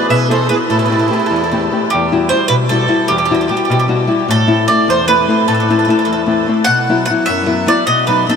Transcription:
0.00 0.23 B3 soft
0.00 0.23 E4 soft
0.00 0.23 G#4 soft
0.08 0.48 B2 medium
0.08 0.27 B4 medium
0.08 0.28 E5 medium
0.29 0.49 B3 soft
0.29 0.49 E4 soft
0.29 0.50 G#4 soft
0.29 0.47 A4 medium
0.29 0.49 C5 medium
0.49 0.66 B3 soft
0.49 0.66 E4 soft
0.49 0.58 G#4 medium
0.49 0.66 G#4 soft
0.49 0.54 B4 medium
0.69 1.08 A2 medium
0.69 1.65 E4 medium
0.69 0.76 A4 medium
0.79 0.84 A4 soft
0.86 1.08 A3 soft
0.86 1.08 C4 soft
0.86 0.91 A4 soft
0.90 1.08 G4 soft
0.90 0.98 A4 soft
0.99 1.06 A4 soft
1.08 1.41 A3 soft
1.08 1.41 C4 soft
1.08 1.41 G4 soft
1.08 1.12 A4 soft
1.13 1.18 A4 soft
1.20 1.25 A4 soft
1.26 1.34 A4 soft
1.31 1.69 E2 medium
1.36 1.42 A4 soft
1.44 1.50 A4 soft
1.51 1.70 A3 soft
1.51 1.71 C4 soft
1.51 1.71 G4 soft
1.51 1.59 A4 soft
1.71 1.87 A3 soft
1.71 1.87 C4 soft
1.71 1.88 G4 soft
1.90 2.28 G4 medium
1.94 2.31 E2 medium
2.12 2.31 G3 soft
2.12 2.31 E4 soft
2.12 2.31 F#4 medium
2.29 2.63 G3 soft
2.29 2.63 E4 soft
2.29 2.63 F#4 soft
2.29 2.48 C5 medium
2.48 2.88 B2 medium
2.48 2.54 B4 loud
2.69 2.88 G3 soft
2.69 2.87 E4 soft
2.69 2.88 F#4 soft
2.69 3.10 A4 medium
2.89 3.21 G3 soft
2.89 3.21 E4 soft
2.89 3.21 F#4 soft
3.08 3.48 E2 medium
3.08 3.16 G4 medium
3.18 3.24 G4 soft
3.25 3.32 G4 medium
3.31 3.49 G3 soft
3.31 3.49 E4 soft
3.31 3.50 F#4 medium
3.31 3.40 G4 soft
3.41 3.47 G4 soft
3.49 3.81 G3 soft
3.49 3.81 E4 soft
3.49 3.82 F#4 soft
3.49 3.55 G4 soft
3.57 3.62 G4 soft
3.65 3.70 G4 soft
3.70 4.07 B2 medium
3.70 3.77 G4 medium
3.79 3.85 G4 medium
3.88 4.06 G3 soft
3.88 4.07 E4 soft
3.88 4.07 F#4 medium
4.07 4.23 G3 soft
4.07 4.24 E4 soft
4.07 4.24 F#4 medium
4.28 4.66 A2 medium
4.28 4.66 A4 loud
4.47 4.67 A3 soft
4.47 4.68 C4 soft
4.47 4.67 E4 medium
4.68 5.00 A3 soft
4.68 5.00 C4 soft
4.68 5.00 E4 soft
4.68 4.88 D5 medium
4.88 5.26 E2 medium
4.88 5.07 C5 medium
5.07 5.27 A3 soft
5.07 5.27 C4 soft
5.07 5.28 E4 medium
5.07 5.47 B4 medium
5.28 5.59 A3 soft
5.28 5.59 C4 soft
5.28 5.60 E4 soft
5.48 5.86 A2 medium
5.48 5.53 A4 medium
5.54 5.59 A4 soft
5.60 5.68 A4 medium
5.69 5.86 A3 soft
5.69 5.87 C4 soft
5.69 5.87 E4 medium
5.69 5.77 A4 soft
5.79 5.84 A4 soft
5.85 6.19 A3 soft
5.85 6.20 C4 soft
5.85 6.20 E4 soft
5.85 5.89 A4 soft
5.90 5.98 A4 soft
5.99 6.04 A4 soft
6.05 6.46 E2 medium
6.05 6.11 A4 medium
6.13 6.20 A4 medium
6.26 6.47 A3 soft
6.26 6.47 C4 soft
6.26 6.48 E4 soft
6.48 6.64 A3 soft
6.48 6.64 C4 soft
6.48 6.64 E4 soft
6.64 7.06 B2 medium
6.64 7.03 F#5 loud
6.89 7.09 F#3 soft
6.89 7.09 B3 soft
6.89 7.10 E4 medium
7.06 7.11 F#5 medium
7.10 7.41 F#3 soft
7.10 7.41 B3 soft
7.10 7.42 E4 soft
7.26 7.67 F#2 medium
7.26 7.64 E5 medium
7.46 7.66 F#3 soft
7.46 7.66 B3 soft
7.46 7.66 E4 soft
7.67 7.83 F#3 soft
7.67 7.83 B3 soft
7.67 7.83 E4 medium
7.67 7.86 D5 medium
7.87 8.26 B2 medium
7.87 8.06 D#5 medium
8.07 8.27 F#3 soft
8.07 8.27 B3 soft
8.07 8.29 D#4 soft
8.07 8.25 B4 medium
8.29 8.36 F#3 soft
8.29 8.36 B3 soft
8.29 8.36 D#4 soft
8.29 8.36 A4 medium

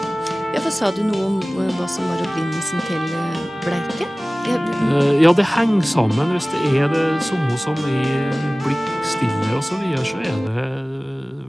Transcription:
0.00 0.26 F1 medium
0.00 2.24 E3 medium
0.00 1.42 A4 medium
0.00 kick loud
0.00 closed hi-hat medium
0.30 0.53 F1 medium
0.30 0.85 E4 soft
0.30 kick medium
0.30 closed hi-hat medium
0.57 0.81 F1 medium
0.57 1.12 A4 medium
0.57 snare medium
0.57 closed hi-hat medium
0.86 1.09 F2 medium
0.86 1.96 E4 medium
0.86 closed hi-hat medium
1.13 1.36 F1 medium
1.13 1.68 A4 medium
1.13 kick medium
1.13 closed hi-hat medium
1.41 1.64 F1 medium
1.41 2.30 C4 medium
1.41 kick medium
1.41 closed hi-hat medium
1.69 1.92 F1 medium
1.69 2.00 F4 medium
1.69 2.30 A4 medium
1.69 snare loud
1.69 closed hi-hat medium
1.97 2.19 F1 medium
1.97 2.30 E4 medium
1.97 2.27 A4 loud
1.97 open hi-hat medium
2.24 2.47 G1 medium
2.24 4.44 G3 medium
2.24 3.35 G4 loud
2.24 kick loud
2.24 closed hi-hat medium
2.52 2.75 G1 medium
2.52 3.07 D4 medium
2.52 closed hi-hat medium
2.79 3.02 G1 loud
2.79 3.34 A#4 medium
2.79 snare medium
2.79 closed hi-hat medium
3.07 3.30 G2 medium
3.07 4.17 D4 soft
3.07 closed hi-hat medium
3.34 3.57 G1 loud
3.34 4.21 G4 medium
3.34 3.88 A#4 medium
3.34 kick medium
3.34 closed hi-hat medium
3.62 3.85 G1 medium
3.62 4.51 A#3 medium
3.62 kick medium
3.62 closed hi-hat medium
3.89 4.13 G1 medium
3.89 4.50 A#4 medium
3.89 snare loud
3.89 closed hi-hat medium
4.17 4.41 C2 medium
4.17 4.72 D4 medium
4.17 5.84 F4 medium
4.17 open hi-hat medium
4.44 4.68 D2 medium
4.44 6.65 F3 medium
4.44 kick loud
4.44 closed hi-hat medium
4.72 4.95 D2 medium
4.72 5.27 D4 medium
4.72 kick medium
4.72 closed hi-hat medium
5.00 5.24 D2 medium
5.00 5.54 A4 medium
5.00 snare medium
5.00 closed hi-hat medium
5.28 5.57 D3 medium
5.28 6.37 D4 medium
5.28 closed hi-hat medium
5.55 5.78 D2 medium
5.55 6.09 A4 medium
5.55 kick medium
5.55 closed hi-hat medium
5.82 6.06 D2 medium
5.82 6.71 C4 medium
5.82 kick medium
5.82 closed hi-hat medium
6.10 6.33 D2 medium
6.10 6.41 F4 medium
6.10 6.71 A4 medium
6.10 snare medium
6.10 closed hi-hat medium
6.38 6.61 F1 medium
6.38 6.93 D4 soft
6.38 6.69 A4 medium
6.38 open hi-hat medium
6.66 6.89 G1 medium
6.66 7.07 G2 medium
6.66 7.08 D3 medium
6.66 8.86 G3 medium
6.66 7.08 G3 medium
6.66 7.07 A#3 medium
6.66 7.06 D4 medium
6.66 7.77 G4 loud
6.66 kick loud
6.66 closed hi-hat medium
6.93 7.16 G1 medium
6.93 7.48 D4 medium
6.93 closed hi-hat medium
7.07 7.75 G3 soft
7.07 7.76 A#3 soft
7.07 7.76 D4 soft
7.21 7.44 G1 medium
7.21 7.75 A#4 medium
7.21 snare medium
7.21 closed hi-hat medium
7.48 7.71 G2 medium
7.48 8.58 D4 medium
7.48 closed hi-hat medium
7.75 7.99 G1 medium
7.75 8.02 D3 medium
7.75 8.03 G3 medium
7.75 8.04 A#3 medium
7.75 8.04 D4 medium
7.75 8.63 G4 medium
7.75 8.32 A#4 medium
7.75 kick medium
7.75 closed hi-hat medium
8.03 8.27 G1 medium
8.03 8.29 D3 soft
8.03 8.30 G3 soft
8.03 8.92 A#3 medium
8.03 8.31 A#3 medium
8.03 8.31 D4 medium
8.03 kick medium
8.03 closed hi-hat medium
8.30 8.54 G1 medium
8.30 8.57 D3 medium
8.30 8.58 G3 medium
8.30 8.58 A#3 medium
8.30 8.60 D4 medium
8.30 snare loud
8.30 closed hi-hat medium
8.58 8.87 G1 medium
8.58 8.86 D3 soft
8.58 8.87 G3 medium
8.58 8.87 A#3 medium
8.58 8.92 D4 medium
8.58 8.87 D4 medium
8.58 10.26 A4 medium
8.58 open hi-hat medium
8.86 9.09 F1 medium
8.86 9.28 F2 medium
8.86 9.28 C3 medium
8.86 10.47 E3 medium
8.86 9.28 E3 medium
8.86 9.28 A3 medium
8.86 9.26 C4 medium
8.86 kick loud
8.86 closed hi-hat medium
9.14 9.37 F1 medium
9.14 9.68 E4 medium
9.14 kick medium
9.14 closed hi-hat medium
9.27 9.96 E3 soft
9.27 9.97 A3 soft
9.27 9.97 C4 medium
9.41 9.64 F1 loud
9.41 9.96 A4 medium
9.41 snare loud
9.41 closed hi-hat medium
9.69 9.92 F2 medium
9.69 10.47 E4 medium
9.69 closed hi-hat medium
9.97 10.20 F1 medium
9.97 10.23 C3 medium
9.97 10.24 E3 medium
9.97 10.25 A3 medium
9.97 10.25 C4 medium
9.97 10.47 A4 medium
9.97 kick medium
9.97 closed hi-hat medium
10.24 10.47 F1 medium
10.24 10.47 C3 medium
10.24 10.47 E3 medium
10.24 10.47 A3 medium
10.24 10.47 C4 medium
10.24 kick medium
10.24 closed hi-hat medium

